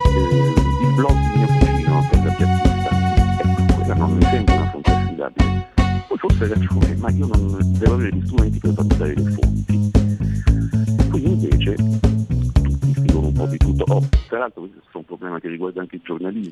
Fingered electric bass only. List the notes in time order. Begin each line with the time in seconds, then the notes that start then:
0.05 C#2
0.32 C#3
0.57 C#2
0.83 C#3
1.09 C#2
1.35 C#3
1.49 C#3
1.62 C#2
1.87 C#3
2.14 F#1
2.40 F#2
2.65 F#1
2.91 F#2
3.18 F#1
3.44 F#2
3.58 F#2
3.69 F#1
3.96 F#2
4.22 F#1
4.48 F#1
4.88 F#1
5.40 F#1
5.78 F#1
6.30 F#1
6.56 F#2
6.71 F#2
6.83 F#1
7.08 F#2
7.34 F#1
7.60 F#2
7.86 F#2
8.12 F#1
8.38 G#1
8.65 G#2
8.79 G#2
8.91 G#1
9.17 G#2
9.43 G#1
9.69 G#2
9.95 G#2
10.21 G#1
10.48 A1
10.74 A2
10.87 A2
11.00 A1
11.26 A2
11.52 A1
11.79 A2
12.04 A2
12.31 B1
12.56 C#2
12.83 C#3
12.97 C#3
13.09 C#2
13.36 C#3
13.61 C#2
13.87 C#3